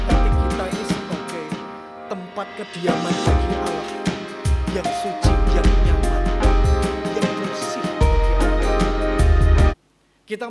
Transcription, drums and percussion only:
0.10 snare, ride, shaker
0.32 kick, shaker
0.50 snare, ride, shaker
0.71 snare, triangle, shaker
0.89 snare, ride, shaker
1.11 snare, shaker
1.28 ride, shaker
1.49 snare, shaker
2.89 snare
3.10 snare
3.27 kick, ride, shaker
3.49 snare, shaker
3.66 ride, shaker
3.88 ride, shaker
4.05 snare, ride, shaker
4.28 shaker
4.45 kick, ride, shaker
4.67 snare, shaker
4.84 ride, shaker
5.06 shaker
5.24 kick, ride, shaker
5.47 snare, shaker
5.64 snare, ride, shaker
5.85 kick, shaker
6.03 ride, shaker
6.25 snare, shaker
6.43 ride, shaker
6.64 kick, triangle, shaker
6.82 snare, ride, shaker
7.05 snare, shaker
7.21 snare, ride, shaker
7.44 snare, shaker
7.62 ride, shaker
7.84 snare, shaker
8.01 kick, ride, shaker
8.24 shaker
8.40 ride, shaker
8.62 ride, triangle, shaker
8.80 snare, ride, shaker
9.01 shaker
9.19 kick, ride, shaker
9.41 kick, shaker
9.58 kick, ride, shaker

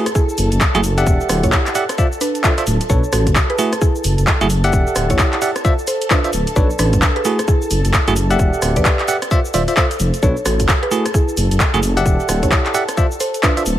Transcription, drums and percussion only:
0.06 cross-stick, closed hi-hat, cabasa
0.15 kick, cabasa
0.29 cabasa
0.38 open hi-hat, cabasa
0.52 closed hi-hat, cabasa
0.61 kick, clap, cabasa
0.75 closed hi-hat, cabasa
0.84 open hi-hat, cabasa
0.98 closed hi-hat, cabasa
1.07 kick, cabasa
1.21 cabasa
1.29 cross-stick, open hi-hat, cabasa
1.43 kick, closed hi-hat, cabasa
1.52 kick, clap, cabasa
1.66 clap, closed hi-hat, cabasa
1.75 open hi-hat, cabasa
1.89 cross-stick, closed hi-hat, cabasa
1.98 kick, cabasa
2.12 cabasa
2.21 open hi-hat, cabasa
2.35 closed hi-hat, cabasa
2.44 kick, clap, cabasa
2.58 closed hi-hat, cabasa
2.67 open hi-hat, cabasa
2.81 closed hi-hat, cabasa
2.90 kick, cabasa
3.04 cabasa
3.13 cross-stick, open hi-hat, cabasa
3.27 kick, closed hi-hat, cabasa
3.36 kick, clap, cabasa
3.50 closed hi-hat
3.58 open hi-hat, cabasa
3.73 cross-stick, closed hi-hat, cabasa
3.81 kick, cabasa
3.95 cabasa
4.04 open hi-hat, cabasa
4.18 closed hi-hat, cabasa
4.27 kick, clap, cabasa
4.41 closed hi-hat, cabasa
4.50 open hi-hat, cabasa
4.64 closed hi-hat, cabasa
4.73 kick, cabasa
4.87 cabasa
4.96 cross-stick, open hi-hat, cabasa
5.10 kick, closed hi-hat, cabasa
5.19 kick, clap, cabasa
5.33 clap, closed hi-hat
5.42 open hi-hat, cabasa
5.56 cross-stick, closed hi-hat, cabasa
5.65 kick, cabasa
5.79 cabasa
5.87 open hi-hat, cabasa
6.02 closed hi-hat, cabasa
6.10 kick, clap, cabasa
6.24 closed hi-hat, cabasa
6.33 open hi-hat, cabasa
6.47 closed hi-hat, cabasa
6.56 kick, cabasa
6.70 cabasa
6.79 cross-stick, open hi-hat, cabasa
6.93 kick, closed hi-hat, cabasa
7.02 kick, clap, cabasa
7.16 closed hi-hat
7.25 open hi-hat, cabasa
7.39 cross-stick, closed hi-hat, cabasa
7.48 kick, cabasa
7.62 cabasa
7.71 open hi-hat, cabasa
7.85 closed hi-hat, cabasa
7.94 kick, clap, cabasa
8.08 closed hi-hat, cabasa
8.16 open hi-hat, cabasa
8.31 closed hi-hat, cabasa
8.39 kick, cabasa
8.53 cabasa
8.62 cross-stick, open hi-hat, cabasa
8.76 kick, closed hi-hat, cabasa
8.85 kick, clap, cabasa
8.99 clap, closed hi-hat
9.08 open hi-hat, cabasa
9.22 cross-stick, closed hi-hat, cabasa
9.31 kick, cabasa
9.45 cabasa
9.54 open hi-hat, cabasa
9.68 closed hi-hat, cabasa
9.77 kick, clap, cabasa
9.91 closed hi-hat, cabasa
10.00 open hi-hat, cabasa
10.14 closed hi-hat, cabasa
10.23 kick, cabasa
10.37 cabasa
10.46 cross-stick, open hi-hat, cabasa
10.60 kick, closed hi-hat, cabasa
10.68 kick, clap, cabasa
10.83 closed hi-hat
10.91 open hi-hat, cabasa
11.06 cross-stick, closed hi-hat, cabasa
11.14 kick, cabasa
11.28 cabasa
11.37 open hi-hat, cabasa
11.51 closed hi-hat, cabasa
11.60 kick, clap, cabasa
11.74 closed hi-hat, cabasa
11.83 open hi-hat, cabasa
11.97 closed hi-hat, cabasa
12.06 kick, cabasa
12.20 cabasa
12.29 cross-stick, open hi-hat, cabasa
12.43 kick, closed hi-hat, cabasa
12.52 kick, clap, cabasa
12.66 clap, closed hi-hat
12.75 open hi-hat, cabasa
12.88 cross-stick, closed hi-hat, cabasa
12.97 kick, cabasa
13.11 cabasa
13.20 open hi-hat, cabasa
13.34 closed hi-hat, cabasa
13.43 kick, clap, cabasa
13.57 closed hi-hat, cabasa
13.66 open hi-hat, cabasa

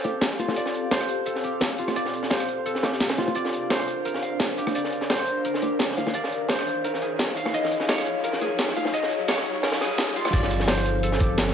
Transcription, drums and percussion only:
0.04 closed hi-hat, high bongo
0.21 snare, closed hi-hat
0.31 snare
0.39 closed hi-hat, high bongo
0.48 snare, high bongo
0.56 closed hi-hat
0.66 snare, closed hi-hat
0.74 closed hi-hat
0.91 snare, closed hi-hat
1.01 cross-stick, snare
1.09 closed hi-hat
1.26 closed hi-hat
1.35 snare
1.44 closed hi-hat
1.61 snare, closed hi-hat, high bongo
1.71 snare
1.78 closed hi-hat
1.88 cross-stick, snare, high bongo
1.96 closed hi-hat
2.05 snare, closed hi-hat
2.14 closed hi-hat
2.23 snare
2.30 snare, closed hi-hat, open hi-hat
2.40 cross-stick, snare
2.48 closed hi-hat
2.66 closed hi-hat
2.75 snare
2.83 snare, closed hi-hat, high bongo
2.92 snare
3.00 snare, closed hi-hat
3.09 snare, closed hi-hat
3.18 snare, closed hi-hat, high bongo
3.28 closed hi-hat, high bongo
3.35 closed hi-hat
3.45 snare, closed hi-hat
3.53 closed hi-hat
3.70 snare, closed hi-hat
3.79 cross-stick, snare
3.88 closed hi-hat
4.05 closed hi-hat
4.14 snare, closed hi-hat
4.23 closed hi-hat
4.40 snare, closed hi-hat, high bongo
4.49 snare
4.57 closed hi-hat
4.67 cross-stick, snare, high bongo
4.75 closed hi-hat
4.84 snare, closed hi-hat
4.92 closed hi-hat
5.01 snare
5.10 snare, closed hi-hat, open hi-hat
5.19 cross-stick, snare
5.27 closed hi-hat
5.45 closed hi-hat
5.54 snare
5.62 closed hi-hat, high bongo
5.79 snare, closed hi-hat
5.90 snare
5.97 closed hi-hat, high bongo
6.07 snare, high bongo
6.14 closed hi-hat
6.24 snare, closed hi-hat
6.32 closed hi-hat
6.49 snare, closed hi-hat
6.59 cross-stick, snare
6.67 closed hi-hat
6.84 closed hi-hat
6.94 snare
7.02 closed hi-hat
7.19 snare, closed hi-hat, high bongo
7.28 snare
7.37 closed hi-hat
7.45 cross-stick, snare, high bongo
7.54 closed hi-hat
7.63 snare, closed hi-hat
7.71 closed hi-hat
7.80 snare
7.89 snare, closed hi-hat, open hi-hat
7.98 cross-stick, snare
8.06 closed hi-hat
8.24 closed hi-hat
8.33 snare
8.41 closed hi-hat, high bongo
8.59 snare, closed hi-hat
8.69 snare
8.76 closed hi-hat, high bongo
8.85 snare, high bongo
8.94 closed hi-hat
9.03 snare, closed hi-hat
9.11 closed hi-hat
9.28 snare, closed hi-hat
9.38 cross-stick, snare
9.46 closed hi-hat
9.55 closed hi-hat
9.63 snare, closed hi-hat, open hi-hat
9.72 snare, closed hi-hat, open hi-hat
9.81 snare, closed hi-hat, open hi-hat
9.98 snare, closed hi-hat, high bongo
10.08 snare
10.16 closed hi-hat
10.25 cross-stick, snare, high bongo
10.33 kick, closed hi-hat, crash
10.43 snare, shaker
10.51 closed hi-hat, shaker
10.60 snare
10.68 snare, closed hi-hat, open hi-hat
10.77 cross-stick, snare
10.86 closed hi-hat, shaker
11.03 closed hi-hat
11.12 snare, closed hi-hat, shaker
11.20 kick, closed hi-hat, shaker
11.38 snare, closed hi-hat
11.47 snare, shaker

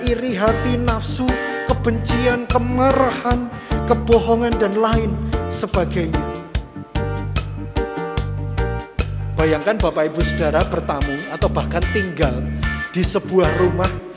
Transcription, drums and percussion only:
0.07 kick, closed hi-hat, low conga
0.47 kick, closed hi-hat, low conga
0.68 closed hi-hat
0.88 kick, cross-stick, closed hi-hat
1.29 kick, closed hi-hat
1.49 closed hi-hat
1.69 kick, closed hi-hat, low conga
2.09 kick, closed hi-hat, low conga
2.30 closed hi-hat
2.50 kick, cross-stick, closed hi-hat
2.90 kick, closed hi-hat, low conga
3.10 closed hi-hat, high conga
3.31 kick, closed hi-hat, low conga
3.71 kick, closed hi-hat, low conga
3.92 closed hi-hat
4.12 kick, cross-stick, closed hi-hat
4.52 kick, closed hi-hat
4.72 closed hi-hat
4.93 kick, closed hi-hat, low conga
5.33 kick, closed hi-hat, low conga
5.54 closed hi-hat
5.74 kick, cross-stick, closed hi-hat
6.14 kick, closed hi-hat, low conga
6.34 closed hi-hat, high conga
6.55 kick, closed hi-hat, low conga
6.95 kick, closed hi-hat, low conga
7.17 closed hi-hat
7.36 kick, cross-stick, closed hi-hat, high conga
7.77 kick, closed hi-hat
7.97 closed hi-hat, high conga
8.17 kick, closed hi-hat, low conga
8.38 high conga
8.57 kick, closed hi-hat, high conga, low conga
8.80 closed hi-hat
8.99 kick, cross-stick, closed hi-hat
9.39 kick, closed hi-hat, high conga, low conga
9.59 closed hi-hat, high conga
9.80 kick, closed hi-hat, low conga
10.21 kick, closed hi-hat, low conga
10.42 closed hi-hat
10.61 kick, cross-stick, closed hi-hat
11.01 kick, closed hi-hat
11.22 closed hi-hat
11.42 kick, closed hi-hat, low conga
11.82 kick, closed hi-hat, low conga
12.03 closed hi-hat
12.22 kick, cross-stick, closed hi-hat
12.63 kick, closed hi-hat, low conga
12.84 closed hi-hat, high conga
13.03 kick, closed hi-hat, low conga
13.44 kick, closed hi-hat, low conga
13.64 closed hi-hat
13.84 kick, cross-stick, closed hi-hat

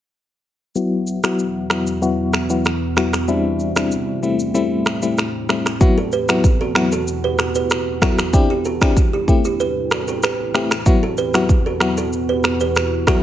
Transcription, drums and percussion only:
0.76 shaker
1.07 shaker
1.23 finger snap, cross-stick, shaker
1.39 shaker
1.70 finger snap, cross-stick, shaker
1.87 shaker
2.02 shaker
2.33 finger snap, cross-stick, shaker
2.50 shaker
2.65 finger snap, cross-stick, shaker
2.97 finger snap, cross-stick, shaker
3.13 finger snap, cross-stick, shaker
3.28 shaker
3.60 shaker
3.76 finger snap, cross-stick, shaker
3.92 shaker
4.23 shaker
4.39 shaker
4.55 shaker
4.86 finger snap, cross-stick, shaker
5.02 shaker
5.18 finger snap, cross-stick, shaker
5.49 finger snap, cross-stick, shaker
5.66 finger snap, cross-stick, shaker
5.81 kick, shaker
6.12 shaker
6.29 finger snap, cross-stick, shaker
6.44 kick, shaker
6.75 finger snap, cross-stick, shaker
6.92 shaker
7.08 shaker
7.38 finger snap, cross-stick, shaker
7.55 shaker
7.70 finger snap, cross-stick, shaker
8.02 finger snap, kick, cross-stick, shaker
8.19 finger snap, cross-stick, shaker
8.33 kick, shaker
8.65 shaker
8.81 finger snap, kick, cross-stick, shaker
8.97 kick, shaker
9.28 kick, shaker
9.45 shaker
9.60 shaker
9.91 finger snap, cross-stick, shaker
10.08 shaker
10.23 finger snap, cross-stick, shaker
10.54 finger snap, cross-stick, shaker
10.71 finger snap, cross-stick, shaker
10.86 kick, shaker
11.17 shaker
11.34 finger snap, cross-stick, shaker
11.49 kick, shaker
11.80 finger snap, cross-stick, shaker
11.97 shaker
12.13 shaker
12.44 finger snap, cross-stick, shaker
12.60 shaker
12.76 finger snap, cross-stick, shaker
13.07 finger snap, kick, cross-stick, shaker

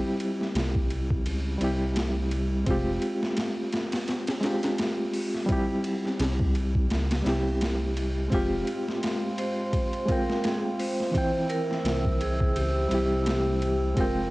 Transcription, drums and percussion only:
0.20 ride
0.41 snare
0.55 snare, ride
0.75 kick
0.90 ride
1.10 kick
1.26 ride
1.61 ride
1.96 snare, ride
2.31 ride
2.66 kick, ride
3.02 ride
3.23 snare
3.37 snare, ride
3.73 snare, ride
3.92 snare, ride
4.08 snare, ride
4.27 snare, ride
4.43 snare, ride
4.63 snare, ride
4.78 snare, ride
5.14 open hi-hat
5.35 snare
5.49 kick, ride
5.84 ride
6.05 snare
6.19 snare, ride
6.40 kick
6.55 ride
6.75 kick
6.90 snare, ride
7.11 snare, ride
7.26 snare, ride
7.61 snare, ride
7.97 ride
8.32 kick, ride
8.67 ride
8.88 snare
9.03 snare, ride
9.38 ride
9.73 kick, ride
9.93 ride
10.08 kick, ride
10.30 snare
10.44 snare, ride
10.80 open hi-hat
11.00 snare
11.15 kick, ride
11.50 ride
11.71 snare
11.85 snare, ride
12.05 kick
12.21 ride
12.40 kick
12.56 ride
12.91 ride
13.26 snare, ride
13.62 ride
13.97 kick, ride

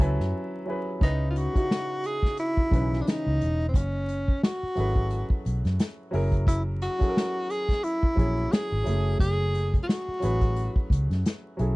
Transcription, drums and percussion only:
0.01 closed hi-hat
0.20 snare
1.01 kick, closed hi-hat
1.36 closed hi-hat
1.55 kick, closed hi-hat
1.71 snare, closed hi-hat
2.04 closed hi-hat
2.23 kick, snare
2.37 closed hi-hat
2.57 kick
2.71 kick, closed hi-hat
2.93 snare
3.07 snare, closed hi-hat
3.41 closed hi-hat
3.61 closed hi-hat
3.74 kick, closed hi-hat
4.09 closed hi-hat
4.28 kick
4.43 snare, closed hi-hat
4.76 closed hi-hat
4.96 kick
5.10 closed hi-hat
5.30 kick
5.46 closed hi-hat
5.65 snare, closed hi-hat
5.79 snare, closed hi-hat
6.13 open hi-hat
6.32 kick, closed hi-hat
6.47 kick, closed hi-hat
6.82 closed hi-hat
7.01 kick, closed hi-hat
7.17 snare, closed hi-hat
7.50 closed hi-hat
7.69 kick, snare, closed hi-hat
7.84 closed hi-hat
8.03 kick
8.17 kick, closed hi-hat
8.52 snare, closed hi-hat
8.86 closed hi-hat
9.20 kick, closed hi-hat
9.55 closed hi-hat
9.74 kick, closed hi-hat
9.89 snare, closed hi-hat
10.22 closed hi-hat
10.41 kick, closed hi-hat
10.56 closed hi-hat
10.76 kick
10.90 kick, closed hi-hat
11.11 snare, closed hi-hat
11.26 snare, closed hi-hat
11.59 closed hi-hat

